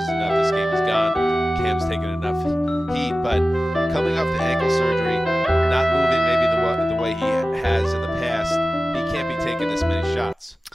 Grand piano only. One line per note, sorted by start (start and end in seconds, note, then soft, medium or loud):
0.08 0.24 E4 medium
0.30 0.61 G4 medium
0.72 0.88 F#4 medium
0.94 1.10 E4 medium
1.15 1.47 G4 medium
1.59 1.75 F#4 medium
1.81 2.13 E4 medium
2.24 2.40 F#4 medium
2.45 2.77 D4 medium
2.88 3.04 B3 medium
3.10 3.26 F#4 medium
3.31 3.63 G4 medium
3.75 3.91 E4 medium
3.96 4.28 G4 medium
4.40 4.56 E4 medium
4.61 4.93 G4 medium
5.05 5.21 F#4 medium
5.26 5.42 E4 medium
5.48 5.80 G4 medium
5.91 6.07 F#4 medium
6.13 6.45 E4 medium
6.56 6.72 F#4 medium
6.78 7.10 E4 medium
7.22 7.37 C4 medium
7.43 7.59 G4 medium
7.65 7.97 G4 medium
8.08 8.40 E4 medium
8.50 8.67 E4 medium
8.73 8.89 D4 medium
8.94 9.26 E4 medium
9.38 9.54 E4 medium
9.59 9.75 D4 medium
9.81 9.97 E4 medium
10.02 10.33 G4 medium